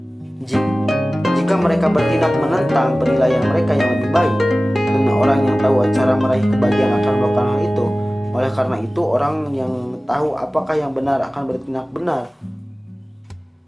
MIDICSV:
0, 0, Header, 1, 2, 480
1, 0, Start_track
1, 0, Key_signature, -4, "major"
1, 0, Tempo, 361011
1, 695, Time_signature, 4, 2, 24, 8
1, 16309, End_track
2, 0, Start_track
2, 0, Title_t, "Hollow-body jazz guitar"
2, 0, Program_c, 0, 26
2, 710, Note_on_c, 0, 44, 56
2, 716, Note_on_c, 0, 60, 37
2, 728, Note_on_c, 0, 63, 37
2, 737, Note_on_c, 0, 67, 38
2, 749, Note_on_c, 0, 72, 39
2, 1171, Note_off_c, 0, 72, 0
2, 1176, Note_on_c, 0, 75, 88
2, 1204, Note_on_c, 0, 49, 60
2, 1495, Note_off_c, 0, 49, 0
2, 1500, Note_on_c, 0, 51, 52
2, 1644, Note_off_c, 0, 60, 0
2, 1654, Note_off_c, 0, 67, 0
2, 1654, Note_off_c, 0, 75, 0
2, 1659, Note_off_c, 0, 51, 0
2, 1659, Note_on_c, 0, 72, 81
2, 1661, Note_off_c, 0, 44, 0
2, 1669, Note_on_c, 0, 53, 64
2, 1680, Note_on_c, 0, 60, 42
2, 1683, Note_off_c, 0, 63, 0
2, 1689, Note_on_c, 0, 63, 43
2, 1702, Note_on_c, 0, 68, 43
2, 1846, Note_off_c, 0, 72, 0
2, 1972, Note_off_c, 0, 68, 0
2, 1972, Note_on_c, 0, 70, 72
2, 2144, Note_off_c, 0, 60, 0
2, 2150, Note_on_c, 0, 55, 57
2, 2456, Note_off_c, 0, 55, 0
2, 2474, Note_on_c, 0, 56, 56
2, 2601, Note_off_c, 0, 53, 0
2, 2614, Note_off_c, 0, 70, 0
2, 2625, Note_off_c, 0, 56, 0
2, 2630, Note_on_c, 0, 46, 59
2, 2637, Note_on_c, 0, 58, 38
2, 2645, Note_on_c, 0, 68, 65
2, 2647, Note_off_c, 0, 63, 0
2, 2653, Note_on_c, 0, 61, 41
2, 2659, Note_on_c, 0, 63, 39
2, 2941, Note_off_c, 0, 68, 0
2, 2961, Note_on_c, 0, 70, 72
2, 3101, Note_off_c, 0, 46, 0
2, 3108, Note_on_c, 0, 48, 56
2, 3416, Note_off_c, 0, 48, 0
2, 3418, Note_on_c, 0, 49, 55
2, 3572, Note_off_c, 0, 49, 0
2, 3573, Note_off_c, 0, 61, 0
2, 3577, Note_on_c, 0, 51, 64
2, 3583, Note_off_c, 0, 58, 0
2, 3588, Note_on_c, 0, 58, 42
2, 3597, Note_on_c, 0, 61, 44
2, 3605, Note_off_c, 0, 63, 0
2, 3610, Note_on_c, 0, 67, 41
2, 4056, Note_off_c, 0, 61, 0
2, 4058, Note_off_c, 0, 58, 0
2, 4063, Note_on_c, 0, 58, 57
2, 4072, Note_on_c, 0, 61, 47
2, 4385, Note_off_c, 0, 70, 0
2, 4392, Note_on_c, 0, 73, 43
2, 4516, Note_off_c, 0, 51, 0
2, 4524, Note_off_c, 0, 61, 0
2, 4526, Note_off_c, 0, 73, 0
2, 4547, Note_on_c, 0, 44, 65
2, 4551, Note_off_c, 0, 58, 0
2, 4556, Note_on_c, 0, 60, 39
2, 4565, Note_on_c, 0, 63, 40
2, 4572, Note_off_c, 0, 67, 0
2, 4577, Note_on_c, 0, 68, 39
2, 4591, Note_on_c, 0, 72, 36
2, 5035, Note_off_c, 0, 60, 0
2, 5041, Note_on_c, 0, 60, 61
2, 5052, Note_off_c, 0, 72, 0
2, 5057, Note_on_c, 0, 75, 95
2, 5359, Note_off_c, 0, 68, 0
2, 5364, Note_on_c, 0, 68, 40
2, 5514, Note_off_c, 0, 44, 0
2, 5517, Note_off_c, 0, 75, 0
2, 5519, Note_on_c, 0, 44, 61
2, 5529, Note_on_c, 0, 72, 89
2, 5843, Note_off_c, 0, 68, 0
2, 5848, Note_on_c, 0, 70, 75
2, 5985, Note_off_c, 0, 60, 0
2, 5991, Note_on_c, 0, 60, 59
2, 6310, Note_off_c, 0, 72, 0
2, 6323, Note_on_c, 0, 68, 71
2, 6471, Note_off_c, 0, 44, 0
2, 6477, Note_on_c, 0, 44, 62
2, 6794, Note_off_c, 0, 70, 0
2, 6951, Note_off_c, 0, 60, 0
2, 6956, Note_on_c, 0, 60, 63
2, 6961, Note_off_c, 0, 63, 0
2, 6967, Note_on_c, 0, 63, 45
2, 7261, Note_off_c, 0, 63, 0
2, 7277, Note_on_c, 0, 63, 41
2, 7416, Note_off_c, 0, 44, 0
2, 7426, Note_off_c, 0, 63, 0
2, 7432, Note_on_c, 0, 44, 57
2, 7442, Note_on_c, 0, 63, 47
2, 7748, Note_off_c, 0, 63, 0
2, 7763, Note_on_c, 0, 63, 44
2, 7901, Note_off_c, 0, 60, 0
2, 7917, Note_on_c, 0, 60, 59
2, 8235, Note_off_c, 0, 68, 0
2, 8253, Note_on_c, 0, 72, 41
2, 8372, Note_off_c, 0, 60, 0
2, 8378, Note_off_c, 0, 63, 0
2, 8382, Note_off_c, 0, 72, 0
2, 8397, Note_off_c, 0, 44, 0
2, 8413, Note_on_c, 0, 44, 51
2, 8547, Note_on_c, 0, 56, 50
2, 8676, Note_on_c, 0, 60, 48
2, 8808, Note_on_c, 0, 63, 45
2, 8931, Note_on_c, 0, 68, 69
2, 13067, Note_off_c, 0, 44, 0
2, 13200, Note_off_c, 0, 56, 0
2, 13330, Note_off_c, 0, 60, 0
2, 13361, Note_off_c, 0, 68, 0
2, 13462, Note_off_c, 0, 63, 0
2, 16309, End_track
0, 0, End_of_file